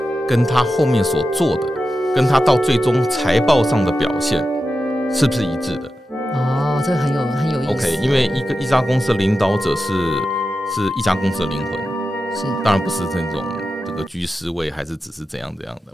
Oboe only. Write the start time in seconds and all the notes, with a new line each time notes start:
Already playing: C5
1.76 A4
3.20 F#4
4.63 G4
6.10 A4
7.68 A#4
11.08 A#4
11.34 D5
11.60 A#4
11.86 D5
12.11 A#4
12.36 D5
12.61 A#4
12.85 D5
13.09 A#4
13.34 D5
13.58 A#4
13.83 D5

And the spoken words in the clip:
跟他后面所做的，跟他到最终财报上的表现，是不是一致的？哦，这个很有很有意思。OK，因为一个一家公司的领导者是 是一家公司的灵魂。是，当然不是这种这个居士位，还是只是怎样怎样的。